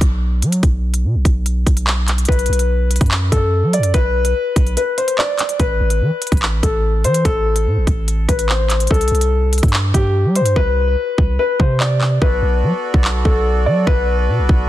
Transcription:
0.01 0.44 B1 loud
0.01 kick loud
0.01 closed hi-hat medium
0.42 0.62 F#3 medium
0.42 closed hi-hat medium
0.52 closed hi-hat medium
0.63 1.06 B1 loud
0.63 kick loud
0.63 closed hi-hat medium
0.94 closed hi-hat medium
1.04 1.16 B2 loud
1.15 1.25 B1 loud
1.25 1.65 B1 loud
1.25 kick loud
1.25 closed hi-hat medium
1.46 closed hi-hat medium
1.67 2.26 B1 loud
1.67 kick loud
1.67 closed hi-hat medium
1.77 closed hi-hat medium
1.87 clap loud
2.08 clap medium
2.08 closed hi-hat medium
2.18 closed hi-hat medium
2.25 2.48 B1 loud
2.25 3.28 B4 medium
2.25 kick loud
2.25 closed hi-hat medium
2.32 closed hi-hat medium
2.39 closed hi-hat medium
2.46 2.99 B1 loud
2.46 closed hi-hat medium
2.53 closed hi-hat medium
2.59 closed hi-hat medium
2.91 closed hi-hat medium
2.96 closed hi-hat medium
3.01 3.31 F#2 loud
3.01 kick loud
3.01 closed hi-hat medium
3.06 closed hi-hat soft
3.11 clap loud
3.32 3.65 F#2 loud
3.32 3.71 A4 medium
3.32 kick medium
3.32 closed hi-hat medium
3.63 3.80 F#3 loud
3.73 3.92 D5 medium
3.73 closed hi-hat medium
3.79 3.93 F#2 medium
3.83 closed hi-hat medium
3.94 4.34 B1 loud
3.94 4.73 B4 loud
3.94 kick loud
3.94 closed hi-hat medium
4.25 closed hi-hat medium
4.56 4.77 B1 loud
4.56 kick loud
4.56 closed hi-hat medium
4.67 closed hi-hat soft
4.77 4.96 B4 medium
4.77 closed hi-hat medium
4.98 5.17 C5 medium
4.98 closed hi-hat medium
5.08 closed hi-hat medium
5.18 5.57 D5 medium
5.18 clap loud
5.39 clap medium
5.39 closed hi-hat medium
5.49 closed hi-hat medium
5.60 5.79 A1 loud
5.60 6.59 B4 loud
5.60 kick loud
5.60 closed hi-hat medium
5.80 6.03 A1 loud
5.90 closed hi-hat medium
6.01 6.11 E3 loud
6.22 closed hi-hat medium
6.27 closed hi-hat medium
6.32 6.62 A1 loud
6.32 kick loud
6.32 closed hi-hat medium
6.37 closed hi-hat soft
6.42 clap loud
6.63 7.06 A1 loud
6.63 7.02 A4 medium
6.63 kick medium
6.63 closed hi-hat medium
7.04 7.24 E3 loud
7.04 7.23 C5 medium
7.04 closed hi-hat medium
7.14 closed hi-hat medium
7.25 7.68 A1 loud
7.25 8.24 A4 loud
7.25 kick loud
7.25 closed hi-hat medium
7.56 closed hi-hat medium
7.66 7.78 A2 loud
7.77 7.87 A1 loud
7.87 8.27 A1 loud
7.87 kick loud
7.87 closed hi-hat medium
8.08 closed hi-hat medium
8.29 8.88 A1 loud
8.29 8.48 B4 medium
8.29 kick medium
8.29 closed hi-hat medium
8.39 closed hi-hat medium
8.49 8.88 C5 medium
8.49 clap loud
8.70 clap medium
8.70 closed hi-hat medium
8.80 closed hi-hat medium
8.87 9.10 C2 loud
8.87 9.90 A4 medium
8.87 kick loud
8.87 closed hi-hat medium
8.94 closed hi-hat medium
9.01 closed hi-hat medium
9.08 9.61 C2 loud
9.08 closed hi-hat medium
9.15 closed hi-hat medium
9.21 closed hi-hat medium
9.53 closed hi-hat medium
9.58 closed hi-hat medium
9.63 9.93 G2 loud
9.63 kick loud
9.63 closed hi-hat medium
9.68 closed hi-hat soft
9.73 clap loud
9.94 10.27 G2 loud
9.94 10.33 G4 medium
9.94 kick medium
9.94 closed hi-hat medium
10.25 10.42 G3 loud
10.36 10.55 C5 medium
10.36 closed hi-hat medium
10.41 10.55 G2 loud
10.46 closed hi-hat medium
10.56 10.96 C2 loud
10.56 11.35 B4 loud
10.56 kick loud
11.18 11.38 C2 loud
11.18 kick loud
11.39 11.58 B4 medium
11.60 12.19 C3 loud
11.60 11.79 C5 medium
11.60 kick medium
11.80 12.19 D5 medium
11.80 clap loud
12.01 clap medium
12.22 12.41 B1 loud
12.22 14.69 B3 medium
12.22 14.69 F#4 medium
12.22 14.69 A4 medium
12.22 13.21 B4 medium
12.22 14.69 D5 loud
12.22 kick loud
12.42 12.64 B1 loud
12.63 12.73 F#3 loud
12.94 13.24 B1 loud
12.94 kick loud
13.04 clap loud
13.25 13.68 B1 loud
13.25 13.64 A4 medium
13.25 kick medium
13.66 13.86 F#3 loud
13.66 13.85 D5 medium
13.87 14.30 B1 loud
13.87 14.69 B4 loud
13.87 kick loud
14.29 14.40 B2 medium
14.39 14.49 B1 loud
14.49 14.69 B1 loud
14.49 kick loud

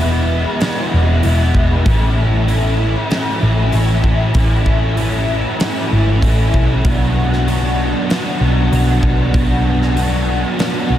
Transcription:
0.00 0.44 E1 loud
0.00 0.30 E2 medium
0.00 0.30 B2 loud
0.00 0.62 E3 medium
0.00 0.62 G#3 medium
0.00 0.62 B3 medium
0.00 0.63 E4 medium
0.60 1.23 E2 medium
0.60 1.24 B2 medium
0.60 0.95 E3 loud
0.60 0.93 G#3 loud
0.60 0.93 B3 medium
0.60 0.91 E4 loud
0.60 snare loud
0.60 open hi-hat medium
0.92 1.20 E1 medium
0.92 1.23 E3 medium
0.92 1.24 G#3 medium
0.92 1.26 B3 medium
0.92 1.27 E4 medium
1.23 1.51 E1 loud
1.23 1.86 E3 medium
1.23 1.85 G#3 medium
1.23 1.88 B3 medium
1.23 open hi-hat medium
1.27 1.89 E4 medium
1.54 1.82 E1 medium
1.54 kick medium
1.86 2.94 A1 medium
1.86 3.10 A2 loud
1.86 2.47 E3 loud
1.86 2.48 A3 medium
1.86 2.50 C#4 loud
1.86 2.50 E4 loud
1.86 kick loud
1.86 open hi-hat medium
2.48 3.11 E3 medium
2.48 3.12 A3 medium
2.48 3.12 C#4 medium
2.48 3.13 E4 medium
2.48 open hi-hat medium
3.10 3.73 A2 loud
3.10 3.71 E3 loud
3.10 3.44 A3 loud
3.10 3.42 C#4 loud
3.10 3.40 E4 loud
3.10 snare loud
3.10 open hi-hat medium
3.41 3.69 A1 medium
3.41 3.74 C#4 medium
3.41 3.75 E4 medium
3.45 3.73 A3 medium
3.72 4.00 A1 medium
3.72 4.35 E3 medium
3.72 4.37 A3 medium
3.72 4.37 C#4 medium
3.72 4.37 E4 medium
3.72 open hi-hat medium
4.03 4.31 A1 medium
4.03 kick medium
4.34 5.43 A1 medium
4.34 5.29 A2 medium
4.34 4.96 E3 loud
4.34 4.97 A3 medium
4.34 4.98 C#4 loud
4.34 kick loud
4.34 open hi-hat medium
4.38 4.98 E4 medium
4.66 kick medium
4.97 5.59 E3 medium
4.97 5.61 A3 medium
4.97 5.61 C#4 medium
4.97 5.62 E4 medium
4.97 open hi-hat medium
5.60 6.22 A2 medium
5.60 6.21 E3 medium
5.60 5.94 A3 medium
5.60 5.92 C#4 loud
5.60 5.90 E4 loud
5.60 snare loud
5.60 open hi-hat medium
5.91 6.20 G#1 medium
5.91 6.23 A3 medium
5.91 6.23 C#4 medium
5.91 6.24 E4 medium
6.22 6.51 A1 medium
6.22 6.83 E3 medium
6.22 6.86 A3 medium
6.22 6.84 C#4 medium
6.22 6.84 E4 medium
6.22 kick medium
6.22 open hi-hat medium
6.54 6.82 B1 medium
6.54 kick medium
6.85 7.93 B1 medium
6.85 8.08 B2 medium
6.85 7.46 F#3 loud
6.85 7.47 B3 medium
6.85 7.48 D4 medium
6.85 7.49 F#4 loud
6.85 kick loud
6.85 open hi-hat medium
7.33 snare soft
7.47 8.09 F#3 medium
7.47 8.10 B3 medium
7.47 8.10 D4 medium
7.47 8.12 F#4 medium
7.47 open hi-hat medium
8.09 8.71 B2 medium
8.09 8.71 F#3 loud
8.09 8.43 B3 loud
8.09 8.41 D4 loud
8.09 8.40 F#4 loud
8.09 snare loud
8.09 open hi-hat medium
8.40 8.68 B1 medium
8.40 8.72 B3 medium
8.40 8.72 D4 medium
8.40 8.74 F#4 medium
8.71 8.99 B1 medium
8.71 9.34 F#3 medium
8.71 9.35 B3 medium
8.71 9.35 D4 medium
8.71 9.37 F#4 medium
8.71 open hi-hat medium
9.03 9.30 B1 medium
9.03 kick medium
9.34 10.42 B1 loud
9.34 10.28 B2 medium
9.34 9.95 F#3 medium
9.34 9.97 B3 loud
9.34 9.97 D4 loud
9.34 9.98 F#4 loud
9.34 kick loud
9.34 open hi-hat medium
9.82 snare soft
9.96 10.58 F#3 medium
9.96 10.60 B3 medium
9.96 10.59 D4 medium
9.96 10.61 F#4 medium
9.96 open hi-hat medium
10.58 10.98 B2 loud
10.58 10.98 F#3 medium
10.58 10.92 B3 loud
10.58 10.89 D4 medium
10.58 10.88 F#4 loud
10.58 snare loud
10.58 open hi-hat medium
10.89 10.98 B1 medium
10.89 10.98 B3 medium
10.89 10.98 D4 medium
10.89 10.98 F#4 medium

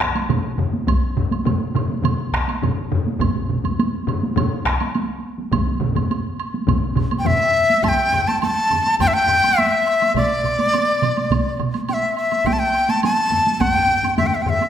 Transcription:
0.00 taiko rim medium
0.00 taiko medium
0.00 high woodblock soft
0.15 taiko high medium
0.15 high woodblock soft
0.29 taiko low-mid medium
0.29 taiko mid medium
0.29 taiko high medium
0.29 high woodblock soft
0.58 taiko low-mid medium
0.58 taiko mid loud
0.73 taiko high medium
0.87 taiko medium
0.87 taiko high medium
0.87 high woodblock medium
1.17 taiko low-mid medium
1.17 taiko mid medium
1.31 taiko high medium
1.31 high woodblock soft
1.45 taiko low-mid loud
1.45 taiko mid medium
1.45 taiko high medium
1.45 high woodblock soft
1.75 taiko low-mid medium
1.75 taiko mid loud
1.75 high woodblock soft
1.89 taiko high medium
2.04 taiko low-mid loud
2.04 taiko mid loud
2.04 taiko high medium
2.04 high woodblock medium
2.33 taiko rim medium
2.33 taiko medium
2.33 high woodblock soft
2.48 taiko high soft
2.48 high woodblock medium
2.63 taiko low-mid loud
2.63 taiko mid medium
2.63 taiko high medium
2.63 high woodblock soft
2.91 taiko low-mid loud
2.91 taiko mid medium
3.06 taiko high soft
3.19 taiko loud
3.19 taiko low-mid medium
3.19 taiko mid medium
3.19 taiko high medium
3.19 high woodblock medium
3.35 taiko low-mid medium
3.35 taiko mid medium
3.50 taiko low-mid medium
3.50 taiko mid medium
3.64 taiko low-mid medium
3.64 taiko mid medium
3.64 taiko high medium
3.64 high woodblock soft
3.79 taiko high medium
3.79 high woodblock soft
4.07 taiko low-mid medium
4.07 taiko mid medium
4.07 high woodblock soft
4.23 taiko high medium
4.36 taiko low-mid loud
4.36 taiko mid medium
4.36 taiko high medium
4.36 high woodblock medium
4.64 taiko rim medium
4.64 taiko medium
4.64 high woodblock soft
4.80 taiko high soft
4.80 high woodblock soft
4.95 taiko high medium
4.95 high woodblock soft
5.38 taiko high soft
5.52 taiko loud
5.52 taiko low-mid medium
5.52 taiko mid medium
5.52 taiko high medium
5.52 high woodblock medium
5.68 taiko high medium
5.80 taiko low-mid loud
5.80 taiko mid medium
5.95 taiko low-mid medium
5.95 taiko mid medium
5.95 taiko high medium
5.95 high woodblock medium
6.11 taiko high medium
6.11 high woodblock soft
6.40 high woodblock medium
6.54 taiko high soft
6.67 taiko medium
6.67 taiko low-mid medium
6.67 taiko mid loud
6.67 taiko high medium
6.67 high woodblock soft
6.95 taiko medium
6.95 taiko low-mid medium
6.95 taiko mid loud
6.95 high woodblock soft
7.11 taiko high medium
7.11 high woodblock medium
7.19 7.28 G5 medium
7.25 7.85 E5 medium
7.25 taiko low-mid loud
7.25 taiko mid medium
7.25 taiko high medium
7.25 high woodblock soft
7.70 taiko high soft
7.83 7.89 A5 medium
7.83 taiko medium
7.83 taiko low-mid medium
7.83 taiko high medium
7.83 high woodblock medium
7.88 8.29 G5 medium
8.13 taiko low-mid medium
8.13 high woodblock soft
8.28 8.41 A5 medium
8.28 taiko high soft
8.28 high woodblock soft
8.42 8.96 A5 medium
8.42 taiko high medium
8.42 high woodblock medium
8.70 taiko low-mid medium
8.70 taiko high soft
8.70 high woodblock soft
8.86 taiko high soft
8.86 high woodblock soft
8.99 9.09 G5 medium
8.99 taiko medium
8.99 taiko low-mid medium
8.99 taiko high medium
8.99 high woodblock medium
9.07 9.15 E5 medium
9.14 9.60 G5 medium
9.28 taiko low-mid medium
9.28 high woodblock soft
9.44 taiko high soft
9.44 high woodblock soft
9.58 10.16 E5 medium
9.58 taiko high soft
9.58 high woodblock medium
9.87 high woodblock soft
10.01 taiko high soft
10.01 high woodblock soft
10.14 11.59 D5 medium
10.14 taiko medium
10.14 taiko mid medium
10.14 taiko high medium
10.14 high woodblock soft
10.44 taiko mid medium
10.44 high woodblock soft
10.59 taiko high medium
10.59 high woodblock soft
10.73 taiko high medium
10.73 high woodblock medium
11.02 taiko mid medium
11.02 taiko high soft
11.02 high woodblock soft
11.17 taiko high soft
11.17 high woodblock soft
11.30 taiko medium
11.30 taiko mid medium
11.30 taiko high medium
11.30 high woodblock medium
11.60 taiko mid medium
11.60 high woodblock soft
11.74 taiko high soft
11.74 high woodblock soft
11.89 11.94 G5 medium
11.89 taiko high medium
11.89 high woodblock medium
11.93 12.15 E5 medium
12.17 12.48 E5 medium
12.17 high woodblock soft
12.31 taiko high soft
12.31 high woodblock soft
12.45 12.54 G5 medium
12.45 taiko medium
12.45 taiko high medium
12.45 high woodblock soft
12.53 12.61 A5 medium
12.59 12.91 G5 medium
12.74 high woodblock soft
12.89 13.04 A5 medium
12.89 taiko high medium
12.89 high woodblock soft
13.03 13.62 A5 medium
13.03 taiko high medium
13.03 high woodblock medium
13.31 taiko low-mid medium
13.31 taiko high soft
13.47 taiko high medium
13.60 14.17 G5 medium
13.60 taiko medium
13.60 taiko low-mid medium
13.60 taiko high medium
13.60 high woodblock soft
13.74 taiko low-mid medium
13.89 taiko low-mid medium
14.03 taiko low-mid medium
14.03 taiko high soft
14.03 high woodblock soft
14.18 14.28 E5 medium
14.18 taiko low-mid medium
14.18 taiko high medium
14.18 high woodblock soft
14.27 14.36 G5 medium
14.35 14.44 E5 medium
14.42 14.51 G5 medium
14.46 14.69 E5 medium
14.46 taiko low-mid medium
14.46 high woodblock soft
14.61 taiko high soft
14.61 high woodblock soft

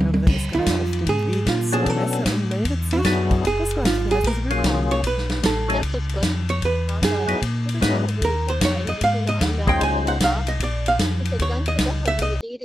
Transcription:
0.00 0.26 D2 medium
0.00 high tom medium
0.14 high tom medium
0.27 0.51 C#2 medium
0.27 kick medium
0.27 crash medium
0.53 0.61 C#2 soft
0.53 1.04 F4 medium
0.53 ride soft
0.66 1.05 F2 medium
0.66 kick soft
0.66 snare medium
0.66 hi-hat pedal medium
0.66 ride medium
0.93 ride soft
1.06 1.45 G#2 medium
1.06 1.45 G#4 medium
1.06 kick soft
1.06 ride medium
1.33 ride soft
1.46 1.85 A#2 medium
1.46 1.73 F4 medium
1.46 kick soft
1.46 snare medium
1.46 hi-hat pedal medium
1.46 ride medium
1.72 2.23 F#3 medium
1.72 2.23 B3 medium
1.72 2.23 C#4 medium
1.72 2.23 D4 medium
1.72 1.89 G#4 medium
1.72 2.24 A4 medium
1.72 ride soft
1.86 2.24 B2 medium
1.86 2.13 A4 medium
1.86 kick soft
1.86 ride medium
2.13 ride soft
2.25 2.64 A2 medium
2.25 kick soft
2.25 snare medium
2.25 hi-hat pedal medium
2.25 ride medium
2.51 ride soft
2.65 3.04 E2 medium
2.65 kick soft
2.65 ride medium
2.91 3.42 F#4 medium
2.91 ride soft
3.04 3.43 F#2 medium
3.04 3.45 F#3 medium
3.04 3.45 B3 medium
3.04 3.45 D4 medium
3.04 3.45 E4 medium
3.04 3.45 G#4 medium
3.04 kick soft
3.04 snare medium
3.04 hi-hat pedal medium
3.04 ride medium
3.31 kick medium
3.31 ride soft
3.44 3.83 F#1 medium
3.44 3.83 G#4 medium
3.44 kick soft
3.44 ride medium
3.71 ride soft
3.84 4.23 G#1 medium
3.84 4.11 F4 medium
3.84 kick soft
3.84 snare medium
3.84 hi-hat pedal medium
3.84 ride medium
4.11 4.27 G#4 medium
4.11 ride soft
4.24 4.63 A#1 medium
4.24 4.42 A#4 medium
4.24 kick soft
4.24 ride medium
4.50 5.01 F#3 medium
4.50 5.01 A#3 medium
4.50 5.01 C#4 medium
4.50 5.01 F4 medium
4.50 5.02 G#4 medium
4.50 ride medium
4.64 5.02 C2 medium
4.64 kick soft
4.64 snare medium
4.64 hi-hat pedal medium
4.64 ride medium
4.91 5.04 C#5 medium
4.91 ride soft
5.03 5.42 B1 medium
5.03 kick soft
5.03 ride medium
5.07 5.42 B4 medium
5.18 snare soft
5.29 snare soft
5.29 ride soft
5.42 5.82 A1 medium
5.42 5.82 A4 medium
5.42 kick soft
5.42 snare medium
5.42 hi-hat pedal medium
5.42 ride medium
5.68 5.81 F#3 medium
5.68 5.82 A3 medium
5.68 5.82 C#4 medium
5.68 5.82 D#4 medium
5.68 5.82 G#4 medium
5.68 ride soft
5.82 6.21 C#2 medium
5.82 kick soft
5.82 ride medium
6.09 ride soft
6.22 6.61 F2 medium
6.22 kick soft
6.22 snare medium
6.22 hi-hat pedal medium
6.22 ride medium
6.49 6.63 C#5 medium
6.49 ride soft
6.62 7.01 E2 medium
6.62 7.01 B4 medium
6.62 kick soft
6.62 ride medium
6.89 ride soft
7.02 7.26 F#2 medium
7.02 7.41 G#4 medium
7.02 kick soft
7.02 snare medium
7.02 hi-hat pedal medium
7.02 ride medium
7.27 7.35 F#2 soft
7.27 7.40 F#3 medium
7.27 7.40 B3 medium
7.27 7.41 D#4 medium
7.27 7.41 E4 medium
7.27 7.41 G#4 medium
7.27 ride soft
7.42 7.81 A#2 medium
7.42 kick soft
7.42 ride medium
7.69 ride medium
7.81 8.20 G#2 medium
7.81 8.05 F#3 medium
7.81 8.05 B3 medium
7.81 8.06 D#4 medium
7.81 8.06 E4 medium
7.81 8.06 G#4 medium
7.81 kick soft
7.81 snare medium
7.81 hi-hat pedal medium
7.81 ride medium
8.08 ride soft
8.21 8.60 D#2 medium
8.21 8.49 A#4 medium
8.21 kick soft
8.21 ride medium
8.48 8.62 C5 medium
8.48 ride soft
8.61 8.86 F2 medium
8.61 8.88 C#5 medium
8.61 kick soft
8.61 snare medium
8.61 hi-hat pedal medium
8.61 ride medium
8.87 8.94 F2 soft
8.87 9.01 D#5 medium
8.87 ride soft
9.01 9.40 G#2 medium
9.01 9.28 F5 loud
9.01 kick soft
9.01 ride medium
9.27 9.43 D#5 medium
9.27 ride soft
9.41 9.79 D#2 medium
9.41 9.68 F#5 medium
9.41 kick soft
9.41 snare medium
9.41 hi-hat pedal soft
9.41 ride medium
9.67 10.18 G#3 medium
9.67 10.18 C#4 medium
9.67 10.18 D#4 medium
9.67 10.18 F4 medium
9.67 10.19 C5 medium
9.67 9.81 G5 loud
9.67 kick medium
9.67 ride soft
9.81 10.19 C#2 medium
9.81 10.07 G#5 loud
9.81 kick soft
9.81 ride medium
10.07 10.21 F#5 loud
10.07 ride soft
10.20 10.59 C2 medium
10.20 10.48 F5 medium
10.20 kick soft
10.20 snare medium
10.20 hi-hat pedal medium
10.20 ride medium
10.47 10.61 D#5 medium
10.47 ride medium
10.60 10.98 A#1 medium
10.60 10.87 D5 medium
10.60 kick soft
10.60 ride medium
10.86 10.96 F5 loud
10.86 ride medium
10.99 11.38 F2 medium
10.99 kick soft
10.99 snare medium
10.99 hi-hat pedal medium
10.99 ride medium
11.25 ride soft
11.39 11.78 D#2 medium
11.39 11.66 C#5 medium
11.39 kick soft
11.39 ride medium
11.66 12.04 D#5 medium
11.66 ride soft
11.78 12.18 C#2 medium
11.78 kick soft
11.78 snare medium
11.78 hi-hat pedal medium
11.78 ride medium
12.05 12.20 E5 loud
12.05 ride soft
12.18 12.41 C2 medium
12.18 12.41 D#5 medium
12.18 kick soft
12.18 ride medium

